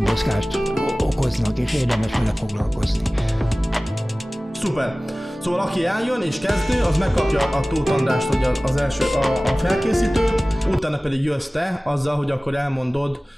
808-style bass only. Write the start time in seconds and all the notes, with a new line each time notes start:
Already playing: A1
1.00 A1
2.14 A1
2.60 A1
2.83 A1
3.06 A1
3.18 A2
3.41 A2
3.52 A1
3.87 A2
6.49 A1
6.72 A1
6.84 A1
7.07 E2
7.18 A1
8.32 A1
9.47 A1
9.93 A1
10.16 A1
10.38 A1
10.73 A2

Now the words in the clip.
mozgást okoznak, és érdemes vele foglalkozni. Szuper. Szóval aki eljön és kezdő, az megkapja a Tóth Andrást ugye az első, a, a felkészítőt, utána pedig jössz te azzal, hogy akkor elmondod,